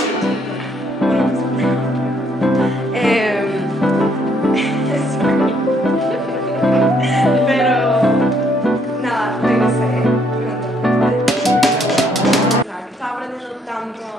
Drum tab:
CC |x---------------|----------------|----------------|----------------|
HH |----------------|----------------|----------------|----------------|
SD |----------------|----------------|----------------|----------------|
BD |----------------|----------------|----------------|----------------|

CC |----------------|----------------|----------------|----------------|
HH |----------------|----------------|----------------|----------------|
SD |----------------|----------------|----------------|----------------|
BD |----------------|----------------|----------------|----------------|

CC |----------------|
HH |x-x-xxx-x-x-xxx-|
SD |oo--o--oo--oo---|
BD |o---o---o---o---|